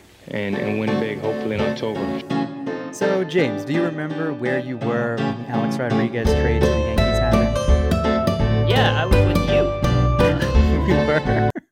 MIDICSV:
0, 0, Header, 1, 5, 480
1, 0, Start_track
1, 0, Tempo, 358209
1, 683, Time_signature, 4, 2, 24, 8
1, 15415, End_track
2, 0, Start_track
2, 0, Title_t, "Steel-string acoustic guitar"
2, 0, Program_c, 0, 25
2, 8397, Note_on_c, 0, 69, 64
2, 8833, Note_off_c, 0, 69, 0
2, 8885, Note_on_c, 0, 72, 68
2, 9343, Note_off_c, 0, 72, 0
2, 9348, Note_on_c, 0, 76, 74
2, 9788, Note_off_c, 0, 76, 0
2, 9826, Note_on_c, 0, 74, 75
2, 10123, Note_off_c, 0, 74, 0
2, 10123, Note_on_c, 0, 72, 66
2, 10597, Note_off_c, 0, 72, 0
2, 10602, Note_on_c, 0, 76, 78
2, 11078, Note_off_c, 0, 76, 0
2, 11083, Note_on_c, 0, 74, 77
2, 11626, Note_off_c, 0, 74, 0
2, 11660, Note_on_c, 0, 71, 53
2, 11731, Note_off_c, 0, 71, 0
2, 11736, Note_on_c, 0, 72, 64
2, 12222, Note_off_c, 0, 72, 0
2, 12227, Note_on_c, 0, 71, 75
2, 12305, Note_off_c, 0, 71, 0
2, 12531, Note_on_c, 0, 74, 81
2, 13171, Note_off_c, 0, 74, 0
2, 13187, Note_on_c, 0, 74, 74
2, 13664, Note_off_c, 0, 74, 0
2, 13669, Note_on_c, 0, 71, 65
2, 13747, Note_off_c, 0, 71, 0
2, 13960, Note_on_c, 0, 72, 66
2, 15415, Note_off_c, 0, 72, 0
2, 15415, End_track
3, 0, Start_track
3, 0, Title_t, "Violin"
3, 0, Program_c, 1, 40
3, 14436, Note_on_c, 1, 64, 75
3, 14607, Note_on_c, 1, 69, 93
3, 14627, Note_off_c, 1, 64, 0
3, 15085, Note_off_c, 1, 69, 0
3, 15092, Note_on_c, 1, 66, 77
3, 15405, Note_off_c, 1, 66, 0
3, 15415, End_track
4, 0, Start_track
4, 0, Title_t, "Steel-string acoustic guitar"
4, 0, Program_c, 2, 25
4, 698, Note_on_c, 2, 50, 47
4, 704, Note_on_c, 2, 57, 48
4, 704, Note_on_c, 2, 60, 55
4, 707, Note_on_c, 2, 66, 52
4, 711, Note_on_c, 2, 69, 54
4, 976, Note_off_c, 2, 50, 0
4, 979, Note_off_c, 2, 57, 0
4, 979, Note_off_c, 2, 60, 0
4, 980, Note_off_c, 2, 66, 0
4, 982, Note_off_c, 2, 69, 0
4, 1162, Note_on_c, 2, 50, 65
4, 1170, Note_on_c, 2, 57, 67
4, 1170, Note_on_c, 2, 60, 79
4, 1175, Note_on_c, 2, 66, 83
4, 1175, Note_on_c, 2, 69, 82
4, 1314, Note_off_c, 2, 50, 0
4, 1318, Note_off_c, 2, 57, 0
4, 1318, Note_off_c, 2, 60, 0
4, 1321, Note_off_c, 2, 66, 0
4, 1321, Note_off_c, 2, 69, 0
4, 1649, Note_on_c, 2, 50, 47
4, 1652, Note_on_c, 2, 60, 48
4, 1654, Note_on_c, 2, 57, 53
4, 1659, Note_on_c, 2, 66, 53
4, 1661, Note_on_c, 2, 69, 51
4, 1932, Note_off_c, 2, 50, 0
4, 1934, Note_off_c, 2, 60, 0
4, 1935, Note_off_c, 2, 57, 0
4, 1937, Note_off_c, 2, 66, 0
4, 1938, Note_off_c, 2, 69, 0
4, 2124, Note_on_c, 2, 50, 62
4, 2126, Note_on_c, 2, 60, 80
4, 2130, Note_on_c, 2, 57, 67
4, 2136, Note_on_c, 2, 66, 70
4, 2138, Note_on_c, 2, 69, 72
4, 2277, Note_off_c, 2, 50, 0
4, 2277, Note_off_c, 2, 60, 0
4, 2279, Note_off_c, 2, 57, 0
4, 2282, Note_off_c, 2, 66, 0
4, 2283, Note_off_c, 2, 69, 0
4, 2608, Note_on_c, 2, 42, 48
4, 2610, Note_on_c, 2, 49, 49
4, 2613, Note_on_c, 2, 52, 50
4, 2613, Note_on_c, 2, 57, 60
4, 2618, Note_on_c, 2, 66, 58
4, 2619, Note_on_c, 2, 61, 53
4, 2893, Note_off_c, 2, 42, 0
4, 2894, Note_off_c, 2, 49, 0
4, 2895, Note_off_c, 2, 52, 0
4, 2895, Note_off_c, 2, 57, 0
4, 2898, Note_off_c, 2, 61, 0
4, 2898, Note_off_c, 2, 66, 0
4, 3077, Note_on_c, 2, 42, 72
4, 3082, Note_on_c, 2, 49, 73
4, 3083, Note_on_c, 2, 52, 71
4, 3087, Note_on_c, 2, 57, 80
4, 3087, Note_on_c, 2, 61, 87
4, 3092, Note_on_c, 2, 66, 80
4, 3234, Note_off_c, 2, 42, 0
4, 3236, Note_off_c, 2, 49, 0
4, 3237, Note_off_c, 2, 52, 0
4, 3239, Note_off_c, 2, 57, 0
4, 3239, Note_off_c, 2, 61, 0
4, 3241, Note_off_c, 2, 66, 0
4, 3567, Note_on_c, 2, 53, 50
4, 3570, Note_on_c, 2, 60, 50
4, 3571, Note_on_c, 2, 63, 51
4, 3578, Note_on_c, 2, 69, 53
4, 3853, Note_off_c, 2, 53, 0
4, 3855, Note_off_c, 2, 60, 0
4, 3855, Note_off_c, 2, 63, 0
4, 3859, Note_off_c, 2, 69, 0
4, 4033, Note_on_c, 2, 60, 73
4, 4035, Note_on_c, 2, 53, 69
4, 4043, Note_on_c, 2, 63, 76
4, 4048, Note_on_c, 2, 69, 78
4, 4193, Note_off_c, 2, 60, 0
4, 4194, Note_off_c, 2, 53, 0
4, 4197, Note_off_c, 2, 63, 0
4, 4200, Note_off_c, 2, 69, 0
4, 4524, Note_on_c, 2, 59, 54
4, 4525, Note_on_c, 2, 52, 52
4, 4531, Note_on_c, 2, 62, 64
4, 4535, Note_on_c, 2, 67, 55
4, 4812, Note_off_c, 2, 59, 0
4, 4813, Note_off_c, 2, 52, 0
4, 4816, Note_off_c, 2, 62, 0
4, 4818, Note_off_c, 2, 67, 0
4, 5007, Note_on_c, 2, 59, 79
4, 5009, Note_on_c, 2, 52, 77
4, 5014, Note_on_c, 2, 62, 81
4, 5022, Note_on_c, 2, 67, 78
4, 5161, Note_off_c, 2, 52, 0
4, 5161, Note_off_c, 2, 59, 0
4, 5164, Note_off_c, 2, 62, 0
4, 5168, Note_off_c, 2, 67, 0
4, 5489, Note_on_c, 2, 52, 54
4, 5493, Note_on_c, 2, 59, 53
4, 5497, Note_on_c, 2, 62, 52
4, 5503, Note_on_c, 2, 67, 58
4, 5776, Note_off_c, 2, 52, 0
4, 5778, Note_off_c, 2, 59, 0
4, 5780, Note_off_c, 2, 62, 0
4, 5783, Note_off_c, 2, 67, 0
4, 5966, Note_on_c, 2, 59, 69
4, 5967, Note_on_c, 2, 52, 68
4, 5970, Note_on_c, 2, 62, 69
4, 5974, Note_on_c, 2, 67, 72
4, 6121, Note_off_c, 2, 52, 0
4, 6121, Note_off_c, 2, 59, 0
4, 6123, Note_off_c, 2, 62, 0
4, 6125, Note_off_c, 2, 67, 0
4, 6443, Note_on_c, 2, 52, 58
4, 6444, Note_on_c, 2, 45, 54
4, 6449, Note_on_c, 2, 49, 53
4, 6451, Note_on_c, 2, 57, 56
4, 6451, Note_on_c, 2, 61, 60
4, 6455, Note_on_c, 2, 67, 53
4, 6733, Note_off_c, 2, 52, 0
4, 6734, Note_off_c, 2, 45, 0
4, 6736, Note_off_c, 2, 49, 0
4, 6737, Note_off_c, 2, 61, 0
4, 6738, Note_off_c, 2, 57, 0
4, 6739, Note_off_c, 2, 67, 0
4, 6929, Note_on_c, 2, 45, 69
4, 6934, Note_on_c, 2, 49, 84
4, 6937, Note_on_c, 2, 57, 72
4, 6939, Note_on_c, 2, 52, 79
4, 6943, Note_on_c, 2, 67, 86
4, 6944, Note_on_c, 2, 61, 82
4, 7083, Note_off_c, 2, 45, 0
4, 7085, Note_off_c, 2, 49, 0
4, 7087, Note_off_c, 2, 57, 0
4, 7088, Note_off_c, 2, 52, 0
4, 7090, Note_off_c, 2, 61, 0
4, 7090, Note_off_c, 2, 67, 0
4, 7413, Note_on_c, 2, 45, 47
4, 7417, Note_on_c, 2, 52, 54
4, 7419, Note_on_c, 2, 49, 50
4, 7419, Note_on_c, 2, 57, 52
4, 7425, Note_on_c, 2, 61, 55
4, 7426, Note_on_c, 2, 67, 55
4, 7699, Note_off_c, 2, 45, 0
4, 7701, Note_off_c, 2, 52, 0
4, 7702, Note_off_c, 2, 49, 0
4, 7702, Note_off_c, 2, 57, 0
4, 7704, Note_off_c, 2, 61, 0
4, 7705, Note_off_c, 2, 67, 0
4, 7902, Note_on_c, 2, 45, 73
4, 7904, Note_on_c, 2, 61, 77
4, 7906, Note_on_c, 2, 49, 72
4, 7908, Note_on_c, 2, 52, 66
4, 7908, Note_on_c, 2, 57, 78
4, 7913, Note_on_c, 2, 67, 78
4, 8049, Note_off_c, 2, 45, 0
4, 8051, Note_off_c, 2, 49, 0
4, 8051, Note_off_c, 2, 61, 0
4, 8052, Note_off_c, 2, 52, 0
4, 8052, Note_off_c, 2, 57, 0
4, 8055, Note_off_c, 2, 67, 0
4, 8367, Note_on_c, 2, 50, 57
4, 8373, Note_on_c, 2, 57, 65
4, 8376, Note_on_c, 2, 66, 62
4, 8380, Note_on_c, 2, 60, 60
4, 8380, Note_on_c, 2, 69, 62
4, 8655, Note_off_c, 2, 50, 0
4, 8659, Note_off_c, 2, 57, 0
4, 8660, Note_off_c, 2, 66, 0
4, 8662, Note_off_c, 2, 60, 0
4, 8662, Note_off_c, 2, 69, 0
4, 8854, Note_on_c, 2, 57, 86
4, 8856, Note_on_c, 2, 60, 80
4, 8857, Note_on_c, 2, 50, 85
4, 8864, Note_on_c, 2, 66, 89
4, 8869, Note_on_c, 2, 69, 97
4, 9005, Note_off_c, 2, 57, 0
4, 9006, Note_off_c, 2, 60, 0
4, 9007, Note_off_c, 2, 50, 0
4, 9010, Note_off_c, 2, 66, 0
4, 9012, Note_off_c, 2, 69, 0
4, 9335, Note_on_c, 2, 50, 56
4, 9342, Note_on_c, 2, 60, 54
4, 9343, Note_on_c, 2, 57, 61
4, 9344, Note_on_c, 2, 66, 59
4, 9347, Note_on_c, 2, 69, 61
4, 9619, Note_off_c, 2, 50, 0
4, 9623, Note_off_c, 2, 57, 0
4, 9623, Note_off_c, 2, 60, 0
4, 9624, Note_off_c, 2, 66, 0
4, 9625, Note_off_c, 2, 69, 0
4, 9799, Note_on_c, 2, 50, 79
4, 9803, Note_on_c, 2, 57, 78
4, 9803, Note_on_c, 2, 60, 73
4, 9807, Note_on_c, 2, 66, 79
4, 9810, Note_on_c, 2, 69, 79
4, 9957, Note_off_c, 2, 50, 0
4, 9959, Note_off_c, 2, 57, 0
4, 9959, Note_off_c, 2, 60, 0
4, 9961, Note_off_c, 2, 66, 0
4, 9963, Note_off_c, 2, 69, 0
4, 10295, Note_on_c, 2, 50, 58
4, 10296, Note_on_c, 2, 57, 57
4, 10301, Note_on_c, 2, 60, 64
4, 10304, Note_on_c, 2, 66, 66
4, 10305, Note_on_c, 2, 69, 65
4, 10579, Note_off_c, 2, 50, 0
4, 10579, Note_off_c, 2, 57, 0
4, 10581, Note_off_c, 2, 60, 0
4, 10583, Note_off_c, 2, 66, 0
4, 10584, Note_off_c, 2, 69, 0
4, 10767, Note_on_c, 2, 50, 74
4, 10773, Note_on_c, 2, 57, 89
4, 10775, Note_on_c, 2, 66, 94
4, 10778, Note_on_c, 2, 60, 91
4, 10783, Note_on_c, 2, 69, 85
4, 10921, Note_off_c, 2, 50, 0
4, 10923, Note_off_c, 2, 57, 0
4, 10925, Note_off_c, 2, 66, 0
4, 10926, Note_off_c, 2, 60, 0
4, 10928, Note_off_c, 2, 69, 0
4, 11253, Note_on_c, 2, 50, 48
4, 11253, Note_on_c, 2, 60, 51
4, 11256, Note_on_c, 2, 57, 55
4, 11259, Note_on_c, 2, 66, 60
4, 11261, Note_on_c, 2, 69, 64
4, 11537, Note_off_c, 2, 50, 0
4, 11537, Note_off_c, 2, 60, 0
4, 11538, Note_off_c, 2, 57, 0
4, 11540, Note_off_c, 2, 66, 0
4, 11541, Note_off_c, 2, 69, 0
4, 11734, Note_on_c, 2, 50, 76
4, 11735, Note_on_c, 2, 57, 74
4, 11742, Note_on_c, 2, 60, 80
4, 11743, Note_on_c, 2, 66, 77
4, 11744, Note_on_c, 2, 69, 89
4, 11883, Note_off_c, 2, 50, 0
4, 11883, Note_off_c, 2, 57, 0
4, 11887, Note_off_c, 2, 60, 0
4, 11888, Note_off_c, 2, 66, 0
4, 11888, Note_off_c, 2, 69, 0
4, 12211, Note_on_c, 2, 50, 54
4, 12213, Note_on_c, 2, 53, 64
4, 12215, Note_on_c, 2, 59, 67
4, 12217, Note_on_c, 2, 62, 73
4, 12223, Note_on_c, 2, 67, 70
4, 12495, Note_off_c, 2, 50, 0
4, 12496, Note_off_c, 2, 53, 0
4, 12496, Note_off_c, 2, 59, 0
4, 12498, Note_off_c, 2, 62, 0
4, 12500, Note_off_c, 2, 67, 0
4, 12693, Note_on_c, 2, 53, 85
4, 12698, Note_on_c, 2, 50, 80
4, 12703, Note_on_c, 2, 67, 85
4, 12704, Note_on_c, 2, 59, 82
4, 12706, Note_on_c, 2, 62, 94
4, 12842, Note_off_c, 2, 53, 0
4, 12844, Note_off_c, 2, 50, 0
4, 12847, Note_off_c, 2, 59, 0
4, 12847, Note_off_c, 2, 67, 0
4, 12848, Note_off_c, 2, 62, 0
4, 13175, Note_on_c, 2, 50, 59
4, 13176, Note_on_c, 2, 53, 60
4, 13179, Note_on_c, 2, 59, 60
4, 13180, Note_on_c, 2, 67, 64
4, 13181, Note_on_c, 2, 62, 71
4, 13455, Note_off_c, 2, 50, 0
4, 13456, Note_off_c, 2, 53, 0
4, 13458, Note_off_c, 2, 59, 0
4, 13458, Note_off_c, 2, 67, 0
4, 13459, Note_off_c, 2, 62, 0
4, 13647, Note_on_c, 2, 50, 74
4, 13650, Note_on_c, 2, 53, 86
4, 13654, Note_on_c, 2, 59, 84
4, 13657, Note_on_c, 2, 62, 89
4, 13660, Note_on_c, 2, 67, 79
4, 13798, Note_off_c, 2, 50, 0
4, 13799, Note_off_c, 2, 53, 0
4, 13801, Note_off_c, 2, 59, 0
4, 13803, Note_off_c, 2, 62, 0
4, 13804, Note_off_c, 2, 67, 0
4, 14129, Note_on_c, 2, 57, 70
4, 14132, Note_on_c, 2, 50, 57
4, 14135, Note_on_c, 2, 66, 74
4, 14136, Note_on_c, 2, 60, 64
4, 14141, Note_on_c, 2, 69, 64
4, 14412, Note_off_c, 2, 57, 0
4, 14413, Note_off_c, 2, 50, 0
4, 14414, Note_off_c, 2, 66, 0
4, 14415, Note_off_c, 2, 60, 0
4, 14417, Note_off_c, 2, 69, 0
4, 14610, Note_on_c, 2, 50, 79
4, 14612, Note_on_c, 2, 57, 89
4, 14613, Note_on_c, 2, 60, 93
4, 14620, Note_on_c, 2, 66, 83
4, 14621, Note_on_c, 2, 69, 92
4, 14758, Note_off_c, 2, 50, 0
4, 14759, Note_off_c, 2, 57, 0
4, 14759, Note_off_c, 2, 60, 0
4, 14763, Note_off_c, 2, 66, 0
4, 14763, Note_off_c, 2, 69, 0
4, 15089, Note_on_c, 2, 57, 49
4, 15090, Note_on_c, 2, 50, 50
4, 15094, Note_on_c, 2, 60, 51
4, 15096, Note_on_c, 2, 66, 60
4, 15101, Note_on_c, 2, 69, 57
4, 15370, Note_off_c, 2, 57, 0
4, 15371, Note_off_c, 2, 50, 0
4, 15373, Note_off_c, 2, 60, 0
4, 15374, Note_off_c, 2, 66, 0
4, 15376, Note_off_c, 2, 69, 0
4, 15415, End_track
5, 0, Start_track
5, 0, Title_t, "Upright bass"
5, 0, Program_c, 3, 32
5, 8373, Note_on_c, 3, 38, 78
5, 9142, Note_off_c, 3, 38, 0
5, 9330, Note_on_c, 3, 33, 63
5, 10099, Note_off_c, 3, 33, 0
5, 10288, Note_on_c, 3, 38, 74
5, 11057, Note_off_c, 3, 38, 0
5, 11247, Note_on_c, 3, 33, 73
5, 12016, Note_off_c, 3, 33, 0
5, 12208, Note_on_c, 3, 31, 85
5, 12975, Note_off_c, 3, 31, 0
5, 13165, Note_on_c, 3, 35, 68
5, 13574, Note_off_c, 3, 35, 0
5, 13652, Note_on_c, 3, 36, 72
5, 14057, Note_off_c, 3, 36, 0
5, 14125, Note_on_c, 3, 38, 77
5, 14892, Note_off_c, 3, 38, 0
5, 15079, Note_on_c, 3, 33, 64
5, 15415, Note_off_c, 3, 33, 0
5, 15415, End_track
0, 0, End_of_file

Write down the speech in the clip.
and, and win big, hopefully in October. So, James, do you remember where you were when the Alex Rodriguez trade to the Yankees happened? Yeah, I was with you. we were.